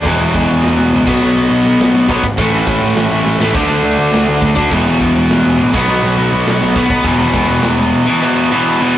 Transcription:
0.04 0.18 E1 loud
0.04 1.06 E2 medium
0.04 1.05 B2 medium
0.04 kick loud
0.04 crash medium
0.08 1.07 E3 loud
0.20 0.32 E1 medium
0.34 0.47 E1 medium
0.34 kick medium
0.34 crash medium
0.49 0.62 E1 medium
0.63 0.76 E1 medium
0.63 snare loud
0.63 crash medium
0.79 0.91 E1 medium
0.93 1.05 C#2 medium
0.93 crash medium
1.06 1.20 B1 medium
1.06 2.07 B2 loud
1.06 2.09 F#3 loud
1.06 2.09 B3 loud
1.06 kick loud
1.06 crash loud
1.22 1.35 B1 loud
1.22 crash medium
1.36 1.49 B1 medium
1.50 1.63 B1 medium
1.50 crash medium
1.65 1.78 B1 medium
1.80 1.93 B1 medium
1.80 snare loud
1.80 crash medium
1.95 2.08 B1 medium
2.08 2.22 B1 medium
2.08 2.23 B2 medium
2.08 2.23 F#3 medium
2.08 2.24 B3 medium
2.08 kick medium
2.08 crash medium
2.23 2.36 G#1 medium
2.23 kick medium
2.38 2.51 A1 medium
2.38 3.39 A2 medium
2.38 3.40 E3 medium
2.38 3.40 A3 loud
2.38 kick loud
2.38 crash medium
2.52 2.66 A1 medium
2.67 2.80 A1 medium
2.67 kick medium
2.67 crash medium
2.82 2.95 A1 medium
2.95 3.09 A1 medium
2.95 snare loud
2.95 crash medium
3.09 3.23 A1 medium
3.24 3.38 A1 medium
3.24 snare medium
3.38 3.52 A1 medium
3.38 3.54 A3 medium
3.38 snare loud
3.42 3.53 A2 medium
3.42 3.55 E3 medium
3.53 3.68 D2 medium
3.53 4.55 D3 medium
3.53 4.56 A3 loud
3.53 4.54 D4 medium
3.53 kick loud
3.53 crash loud
3.53 crash medium
3.69 3.82 D2 loud
3.83 3.97 D2 medium
3.83 crash medium
3.98 4.11 D2 medium
4.12 4.26 D2 medium
4.12 snare loud
4.12 crash medium
4.28 4.41 D2 medium
4.42 4.55 D2 medium
4.42 kick medium
4.42 crash medium
4.55 4.70 D2 medium
4.55 4.72 D3 medium
4.55 4.71 A3 medium
4.55 4.70 D4 medium
4.55 kick medium
4.70 4.84 E1 medium
4.70 5.72 E2 medium
4.70 5.73 B2 medium
4.70 5.74 E3 loud
4.70 kick loud
4.70 crash medium
4.86 4.99 E1 medium
5.00 5.13 E1 medium
5.00 kick medium
5.00 crash medium
5.15 5.28 E1 medium
5.30 5.43 E1 loud
5.30 snare loud
5.30 crash medium
5.44 5.57 E1 medium
5.58 5.72 A1 medium
5.58 crash medium
5.73 5.87 B1 medium
5.73 6.73 B2 medium
5.73 6.75 F#3 loud
5.73 6.77 B3 loud
5.73 kick loud
5.73 crash loud
5.88 6.01 B1 loud
5.88 crash medium
6.03 6.16 B1 medium
6.18 6.31 B1 loud
6.18 crash medium
6.33 6.45 B1 medium
6.46 6.59 B1 loud
6.46 snare loud
6.46 crash medium
6.61 6.74 B1 medium
6.74 6.89 B1 loud
6.74 6.89 B2 medium
6.74 6.89 F#3 medium
6.74 8.98 B3 medium
6.74 kick medium
6.74 crash medium
6.90 7.03 B1 medium
6.90 kick medium
7.04 7.18 E1 medium
7.04 8.05 E2 medium
7.04 8.06 B2 medium
7.04 8.05 E3 medium
7.04 kick loud
7.04 crash medium
7.19 7.32 E1 medium
7.33 7.46 E1 medium
7.33 kick medium
7.33 crash medium
7.48 7.61 E1 medium
7.61 7.75 E1 medium
7.61 snare loud
7.61 crash medium
7.77 7.91 E1 medium
8.06 8.20 E2 medium
8.06 8.21 B2 medium
8.06 8.20 E3 medium
8.22 8.51 E2 loud
8.22 8.51 B2 medium
8.22 8.51 E3 loud
8.51 8.79 E2 medium
8.51 8.80 B2 medium
8.51 8.81 E3 loud
8.80 8.98 E2 loud
8.80 8.98 B2 loud
8.80 8.98 E3 loud

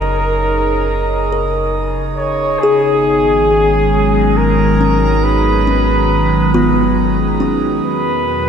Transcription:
0.00 2.58 F#1 medium
0.00 2.63 C#3 medium
0.00 0.59 A#3 medium
0.00 4.54 D#4 medium
0.00 4.72 G#4 medium
0.00 1.75 A#4 loud
0.00 1.31 A#4 medium
0.00 4.09 C#5 medium
0.00 2.66 D#5 medium
0.00 2.62 D#6 medium
1.32 2.81 A#4 medium
2.17 2.61 C#5 loud
2.59 7.81 G#1 medium
2.59 8.48 B3 medium
2.59 4.39 G#4 loud
2.59 6.68 G#4 medium
2.59 8.48 D#6 medium
2.64 7.85 D#3 medium
2.64 8.48 D#3 medium
2.89 7.86 F#3 medium
3.15 7.85 G#3 medium
3.25 7.85 C#4 medium
3.81 7.85 A#5 medium
4.37 5.25 A#4 loud
4.81 5.66 C#4 medium
5.24 7.41 B4 medium
5.67 6.72 C#4 medium
6.54 8.02 B3 medium
6.54 7.59 F4 medium
7.40 8.48 C#4 medium
7.85 8.48 E2 medium
7.85 8.48 B2 medium
7.85 8.48 B4 loud
8.12 8.48 G5 medium

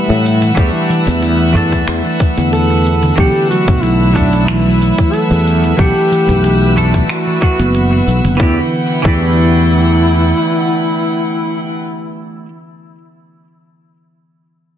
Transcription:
0.00 0.52 E3 medium
0.00 0.53 A3 medium
0.00 0.54 D4 medium
0.00 0.54 A4 medium
0.00 3.14 B4 medium
0.00 3.14 E5 medium
0.00 8.36 F#5 medium
0.00 3.14 E6 medium
0.09 0.50 A2 loud
0.09 0.40 E3 medium
0.26 cabasa medium
0.42 0.56 E3 medium
0.42 closed hi-hat medium
0.42 cabasa soft
0.55 0.70 E2 medium
0.55 1.50 E3 medium
0.55 0.88 E3 medium
0.55 1.51 A3 medium
0.55 1.52 D4 medium
0.55 kick loud
0.55 closed hi-hat soft
0.55 cabasa soft
0.59 1.52 G4 medium
0.90 1.21 E3 loud
0.90 cabasa medium
1.07 1.81 E2 loud
1.07 closed hi-hat medium
1.07 cabasa soft
1.22 1.39 E3 medium
1.22 closed hi-hat soft
1.22 cabasa soft
1.53 3.13 E3 medium
1.53 1.72 E3 medium
1.53 3.14 A3 medium
1.53 3.15 D4 medium
1.53 3.15 A4 medium
1.53 udu medium
1.53 cabasa medium
1.72 kick medium
1.72 closed hi-hat medium
1.72 cabasa soft
1.88 2.00 E2 loud
1.88 finger snap medium
1.88 closed hi-hat soft
1.88 cabasa soft
2.05 2.20 E3 medium
2.20 kick medium
2.20 cabasa medium
2.37 3.11 E2 medium
2.37 2.69 D3 medium
2.37 closed hi-hat medium
2.37 cabasa soft
2.53 3.14 A4 loud
2.53 closed hi-hat soft
2.53 cabasa soft
2.70 3.01 B3 medium
2.86 cabasa medium
3.03 3.12 D3 loud
3.03 closed hi-hat medium
3.03 cabasa soft
3.16 3.30 B1 loud
3.16 4.11 E3 medium
3.16 3.49 E3 medium
3.16 4.12 A3 medium
3.16 4.13 D4 medium
3.16 3.48 G4 loud
3.16 8.36 B4 medium
3.16 8.36 E5 medium
3.16 8.36 E6 medium
3.16 kick loud
3.16 closed hi-hat soft
3.16 cabasa soft
3.20 4.13 F#5 medium
3.50 3.82 F#3 medium
3.50 3.84 F#4 loud
3.50 cabasa medium
3.68 4.90 B1 loud
3.68 kick loud
3.68 closed hi-hat medium
3.68 udu medium
3.68 cabasa soft
3.83 4.00 F#3 medium
3.83 4.16 E4 loud
3.83 closed hi-hat soft
3.83 cabasa soft
4.13 5.74 E3 medium
4.13 5.75 A3 medium
4.13 4.49 D4 medium
4.13 5.75 D4 medium
4.13 4.47 E4 loud
4.13 kick medium
4.13 udu medium
4.13 cabasa medium
4.17 5.76 A4 medium
4.33 closed hi-hat medium
4.33 cabasa soft
4.48 4.64 E3 medium
4.48 5.14 E4 loud
4.48 finger snap medium
4.48 closed hi-hat soft
4.48 cabasa soft
4.66 4.80 F#3 loud
4.82 cabasa medium
4.98 5.29 E3 loud
4.98 kick loud
4.98 closed hi-hat medium
4.98 cabasa soft
5.13 5.77 A4 loud
5.13 closed hi-hat soft
5.13 cabasa soft
5.31 5.72 E2 loud
5.31 5.62 E3 medium
5.47 cabasa medium
5.64 5.78 E3 medium
5.64 closed hi-hat medium
5.64 cabasa soft
5.77 5.91 B1 loud
5.77 6.72 E3 medium
5.77 6.10 E3 medium
5.77 6.73 A3 medium
5.77 6.73 D4 medium
5.77 6.78 G4 loud
5.77 kick loud
5.77 closed hi-hat soft
5.77 cabasa soft
5.81 6.74 F#5 medium
6.11 6.43 E3 medium
6.11 cabasa medium
6.28 7.02 B1 loud
6.28 closed hi-hat medium
6.28 udu medium
6.28 cabasa soft
6.44 6.61 E3 medium
6.44 closed hi-hat soft
6.44 cabasa soft
6.76 7.38 E3 medium
6.76 6.93 E3 medium
6.76 7.39 A3 medium
6.76 7.39 D4 medium
6.76 7.39 A4 medium
6.76 udu medium
6.76 cabasa medium
6.94 kick medium
6.94 closed hi-hat medium
6.94 cabasa soft
7.08 7.25 E3 medium
7.08 8.03 F#4 medium
7.08 finger snap medium
7.08 closed hi-hat soft
7.08 cabasa soft
7.27 7.41 E3 medium
7.41 7.68 E3 medium
7.41 7.68 A3 medium
7.41 7.69 D4 medium
7.41 7.69 F#4 medium
7.41 kick loud
7.41 cabasa medium
7.59 8.00 F#1 medium
7.59 7.74 B3 loud
7.59 closed hi-hat medium
7.59 cabasa soft
7.75 closed hi-hat soft
7.75 cabasa soft
7.92 8.01 B3 medium
8.07 8.19 B1 medium
8.07 cabasa medium
8.24 8.35 F#1 medium
8.24 8.39 D3 medium
8.24 closed hi-hat medium
8.24 cabasa soft
8.37 8.59 E2 loud
8.37 8.57 E3 medium
8.37 8.59 E3 loud
8.37 8.58 A3 medium
8.37 8.59 D4 medium
8.37 8.58 E4 medium
8.37 11.77 E4 medium
8.37 11.77 B4 medium
8.37 11.77 F#5 medium
8.37 11.77 G5 medium
8.37 kick loud
8.43 8.60 G4 medium
9.02 10.31 E2 loud
9.02 12.45 E3 medium
9.02 9.24 E3 loud
9.02 12.46 A3 medium
9.02 11.76 E4 loud
9.02 kick loud
9.06 12.47 D4 medium
9.06 12.48 G4 medium

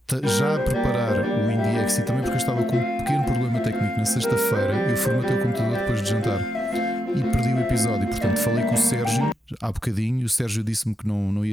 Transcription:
0.23 0.56 G3 medium
0.23 0.56 A#3 medium
0.23 0.57 D4 medium
0.23 0.58 G4 medium
0.23 0.58 A#4 medium
0.57 0.73 G3 medium
0.57 0.73 A#3 medium
0.57 0.73 D4 medium
0.57 0.74 G4 medium
0.57 0.75 C5 medium
0.74 1.05 G3 medium
0.74 1.06 A#3 medium
0.74 1.07 D4 medium
0.74 1.08 G4 medium
0.74 1.06 D5 medium
1.06 1.22 G3 medium
1.06 1.22 A#3 medium
1.06 1.23 D4 medium
1.06 1.23 G4 medium
1.06 1.24 C5 medium
1.23 1.55 G3 medium
1.23 1.56 A#3 medium
1.23 1.57 D4 medium
1.23 1.57 G4 medium
1.23 1.50 D5 medium
1.49 1.57 F5 medium
1.56 1.71 G3 medium
1.56 1.72 A#3 medium
1.56 1.73 D4 medium
1.56 1.73 G4 medium
1.56 1.72 E5 medium
1.73 2.04 G3 medium
1.73 2.05 A#3 medium
1.73 2.06 D4 medium
1.73 2.06 G4 medium
1.73 2.05 D5 medium
2.05 2.22 G3 soft
2.05 2.22 A#3 medium
2.05 2.23 D4 soft
2.05 2.23 G4 medium
2.05 2.22 D5 medium
2.22 2.54 F3 medium
2.22 2.56 A3 medium
2.22 2.56 C4 medium
2.22 2.57 F4 medium
2.22 2.54 F5 medium
2.55 2.70 F3 medium
2.55 2.71 A3 medium
2.55 2.71 C4 medium
2.55 2.72 F4 medium
2.55 2.70 E5 medium
2.71 3.05 F3 medium
2.71 3.07 A3 medium
2.71 3.07 C4 medium
2.71 3.07 F4 medium
2.71 3.03 F5 medium
3.05 3.21 F3 soft
3.05 3.23 A3 medium
3.05 3.21 C4 medium
3.05 3.22 F4 medium
3.05 3.23 G5 medium
3.22 3.54 F3 medium
3.22 3.55 A3 medium
3.22 3.55 C4 medium
3.22 3.56 F4 medium
3.22 3.56 F5 medium
3.54 3.70 F3 soft
3.54 3.72 A3 medium
3.54 3.71 C4 medium
3.54 3.72 F4 medium
3.54 3.70 E5 medium
3.71 4.04 F3 medium
3.71 4.05 A3 medium
3.71 4.05 C4 medium
3.71 4.06 F4 medium
3.71 4.03 F5 medium
4.05 4.21 F3 medium
4.05 4.23 A3 medium
4.05 4.22 C4 soft
4.05 4.23 F4 medium
4.05 4.21 F5 medium
4.22 4.53 E3 medium
4.22 4.54 G3 medium
4.22 4.56 C4 medium
4.22 4.56 G4 medium
4.22 4.56 A#4 medium
4.54 4.71 E3 medium
4.54 4.71 G3 medium
4.54 4.72 C4 medium
4.54 4.72 G4 medium
4.54 4.74 C5 medium
4.72 5.04 E3 medium
4.72 5.05 G3 medium
4.72 5.07 C4 medium
4.72 5.06 G4 medium
4.72 5.07 D5 medium
5.05 5.20 E3 soft
5.05 5.21 G3 medium
5.05 5.21 C4 medium
5.05 5.22 G4 medium
5.05 5.21 C5 medium
5.21 5.54 E3 medium
5.21 5.55 G3 medium
5.21 5.56 C4 medium
5.21 5.56 G4 medium
5.21 5.46 D5 medium
5.46 5.56 F5 medium
5.54 5.72 E3 medium
5.54 5.72 G3 medium
5.54 5.72 C4 medium
5.54 5.73 G4 medium
5.54 5.70 E5 medium
5.71 6.05 E3 medium
5.71 6.06 G3 medium
5.71 6.08 C4 medium
5.71 6.07 G4 medium
5.71 6.03 D5 medium
6.04 6.22 E3 medium
6.04 6.23 G3 soft
6.04 6.22 C4 medium
6.04 6.20 D5 medium
6.09 6.24 G4 medium
6.21 6.55 F3 medium
6.21 6.58 A3 medium
6.21 6.56 C4 medium
6.21 6.57 F4 medium
6.21 6.57 F5 loud
6.55 6.71 F3 medium
6.55 6.72 A3 medium
6.55 6.71 C4 medium
6.55 6.73 F4 medium
6.55 6.73 E5 medium
6.72 7.04 F3 medium
6.72 7.07 A3 medium
6.72 7.05 C4 medium
6.72 7.07 F4 medium
6.72 6.99 F5 medium
7.05 7.21 F3 soft
7.05 7.22 A3 medium
7.05 7.22 C4 medium
7.05 7.23 F4 medium
7.21 7.54 F3 medium
7.21 7.56 A3 medium
7.21 7.54 C4 medium
7.21 7.56 F4 medium
7.21 7.53 F5 medium
7.55 7.70 F3 medium
7.55 7.71 A3 medium
7.55 7.71 C4 medium
7.55 7.71 F4 medium
7.55 7.74 E5 medium
7.71 8.04 F3 medium
7.71 8.07 A3 medium
7.71 8.05 C4 medium
7.71 8.06 F4 medium
7.71 8.05 F5 medium
8.05 8.21 F3 soft
8.05 8.21 A3 medium
8.05 8.22 C4 medium
8.05 8.23 F4 medium
8.05 8.23 F5 medium
8.22 8.56 G2 medium
8.22 8.71 D3 medium
8.22 8.55 G3 medium
8.22 8.56 A3 medium
8.22 8.55 A#3 medium
8.22 8.57 D4 medium
8.22 8.59 D5 loud
8.55 8.72 G3 medium
8.55 8.72 A3 medium
8.55 8.72 A#3 medium
8.55 8.72 D4 medium
8.55 8.74 E5 medium
8.72 9.06 G2 medium
8.72 9.21 D3 medium
8.72 9.05 G3 medium
8.72 9.06 A3 medium
8.72 9.05 A#3 medium
8.72 9.07 D4 medium
8.72 9.07 F5 loud
9.05 9.21 G3 medium
9.05 9.21 A3 medium
9.05 9.21 A#3 medium
9.05 9.22 D4 medium
9.05 9.22 G5 medium
9.21 9.32 G2 medium
9.21 9.32 D3 medium
9.21 9.32 G3 medium
9.21 9.32 A3 medium
9.21 9.32 A#3 medium
9.21 9.32 D4 medium
9.21 9.32 A#5 medium

